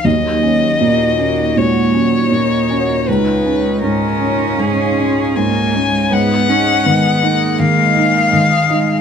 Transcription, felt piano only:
\new Staff \with { instrumentName = "Felt piano" } { \clef bass \time 4/4 \key ees \minor \tempo 4 = 80 ees,8 des'8 bes,8 des'8 bes,8 des'8 bes,8 des'8 | des,8 des'8 aes,8 des'8 aes,8 des'8 aes,8 des'8 | aes,8 ees'8 ees8 ees'8 ees8 ees'8 ees8 ees'8 | }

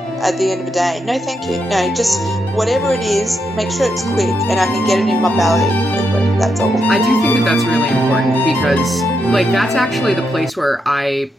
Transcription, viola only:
\new Staff \with { instrumentName = "Viola" } { \time 6/8 \key f \major \tempo 4. = 92 e'16 c'16 e'16 c'16 e'16 c'16 e'16 c'16 e'16 c'16 e'16 c'16 | c'16 f'16 c'16 f'16 c'16 f'16 g'16 e'16 g'16 e'16 g'16 e'16 | a'16 f'16 a'16 f'16 a'16 f'16 a'16 f'16 a'16 f'16 a'16 f'16 | bes16 d'16 bes16 d'16 bes16 d'16 c'16 d'16 c'16 d'16 c'16 d'16 |
bes16 d'16 bes16 d'16 bes16 d'16 bes16 d'16 bes16 d'16 bes16 d'16 | a16 c'16 a16 c'16 a16 c'16 bes16 d'16 bes16 d'16 bes16 d'16 | g16 c'16 g16 c'16 g16 c'16 a16 c'16 a16 c'16 a16 c'16 | bes16 d'16 bes16 d'16 bes16 d'16 e'16 c'16 e'16 c'16 e'16 c'16 | }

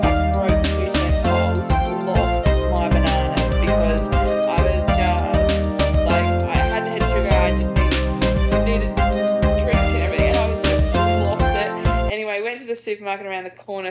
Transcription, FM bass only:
\new Staff \with { instrumentName = "FM bass" } { \clef bass \time 4/4 \key ees \major \tempo 4 = 99 ees,8. ees,8. d,8 f,8. ees,16 r8 bes,,8 | c,8. c,8. bes,,8 aes,,8. g,,16 r8 d,8 | ees,8. ees,8. d,8 f,8. ees,16 r8 bes,,8 | c,8. c,8. bes,,8 aes,,8. g,,16 r8 d,8 |
ees,8. ees,8. d,8 f,8. ees,16 r8 bes,,8 | }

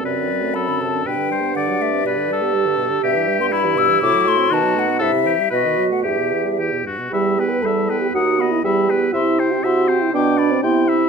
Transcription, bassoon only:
\new Staff \with { instrumentName = "Bassoon" } { \clef bass \time 2/4 \key g \major \tempo 4 = 120 fis,2 | g,2~ | g,2 | \key e \minor g,2 |
a,4 b,4 | c8 r8 b,4 | e,4. r8 | e,4 e,4 |
dis,4 e,4 | c4 c4 | b,4 c4 | }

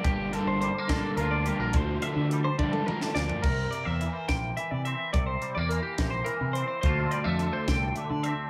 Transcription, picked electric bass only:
\new Staff \with { instrumentName = "Picked electric bass" } { \clef bass \time 6/8 \key c \mixolydian \tempo 4. = 71 g,,8. g,,8 r16 bes,,16 r16 d,8. bes,,16 | d,8 r16 d8. d8 r8 d,16 r16 | c,8 r16 e,8 r16 bes,,8 r16 c8 r16 | c,8 r16 e,8 r16 bes,,8 r16 c8 r16 |
d,8 r16 f,8 r16 c,8 r16 d8 r16 | }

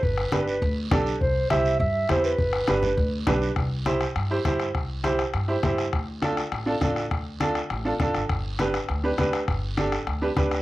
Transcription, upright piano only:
\new Staff \with { instrumentName = "Upright piano" } { \time 4/4 \key c \major \tempo 4 = 203 r4 <d' g' b'>8 r4. <d' g' a'>8 r8 | r4 <e' g' c''>8 r4. <e' g' c''>8 r8 | r4 <d' g' b'>8 r4. <d' g' b'>8 r8 | r4 <e' g' c''>8 r4 <e' g' c''>8 <e' g' c''>8 r8 |
r4 <e' g' c''>8 r4 <e' g' c''>8 <e' g' c''>8 r8 | r4 <d' f' a'>8 r4 <d' f' a'>8 <d' f' a'>8 r8 | r4 <d' f' a'>8 r4 <d' f' a'>8 <d' f' a'>8 r8 | r4 <d' g' b'>8 r4 <d' g' b'>8 <d' g' b'>8 r8 |
r4 <d' g' a'>8 r4 <d' g' b'>8 <d' g' b'>8 r8 | }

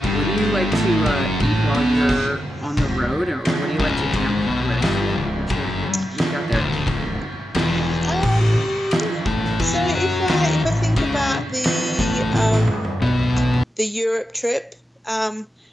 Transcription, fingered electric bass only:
\new Staff \with { instrumentName = "Fingered electric bass" } { \clef bass \time 4/4 \key cis \minor \tempo 4 = 88 g,,4 a,,8 fis,,8 a,,8 b,,8 r4 | cis,,8 r4 cis,,8 gis,,8 b,,8 g,,8 cis,,8 | fis,,8 r4 d,,8 cis,,8 r8 e,,4 | a,,8 r4 a,,8 e,8 fis,8 dis,8 a,,8 |
cis,8 r4 a,,8 a,,8 r8 b,,4 | }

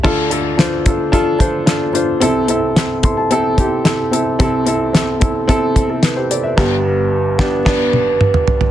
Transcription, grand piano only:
<<
  \new Staff \with { instrumentName = "Grand piano" } { \time 4/4 \key d \dorian \tempo 4 = 110 << { r1 | r4. c'''16 a''16 g''4 e''4 | r2 r8. <e' a'>16 <e' b'>16 <g' c''>16 <a' d''>16 <b' e''>16 | r1 | } \\ { <d' f' a'>8 <d' f' a'>8 <d' f' c''>8 <d' f' a'>8 <d' f' a'>8 <d' f' c''>8 <d' f' a'>8 <d' f' c''>8 | <c' e' a'>8 <c' e' a'>8 <c' e' a'>8 <c' e' a'>8 <c' e' a'>8 <c' e' g'>8 <c' e' a'>8 <c' e' a'>8 | <c' e' a'>8 <c' e' a'>8 <c' e' a'>8 <c' e' a'>8 <c' e' a'>8 r4. | <g,, g, b d' g'>8 r4 <b d' g'>8 <b d'>8 r4. | } >> }
  \new Staff \with { instrumentName = "Grand piano" } { \clef bass \time 4/4 \key d \dorian <d, d>1 | <c, c>1 | <c, c>1 | r1 | }
>>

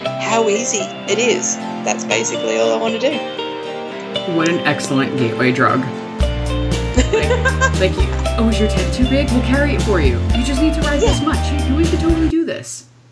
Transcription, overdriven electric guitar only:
\new Staff \with { instrumentName = "Overdriven electric guitar" } { \time 4/4 \key c \mixolydian \tempo 4 = 117 <c e g c' e'>2 <c f a c' f'>2 | <bes, d bes d' f'>2 <ees bes ees' g'>4. <c e g c' e'>8~ | <c e g c' e'>2 <c f a c' f'>2 | <bes, d bes d' f'>2 <ees bes ees' g'>4. <c e g c' g'>8~ |
<c e g c' g'>2 <c f a c' f'>2 | <bes, d bes d' f'>2 <ees bes ees' g'>4. <c e g c' e'>8 | }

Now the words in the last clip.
how easy it is. That's basically all I want to do what an excellent gateway drug. Like, like you, oh, is your tent too big? We'll carry it for you. You just need to ride yeah. this much. You, we could totally do this.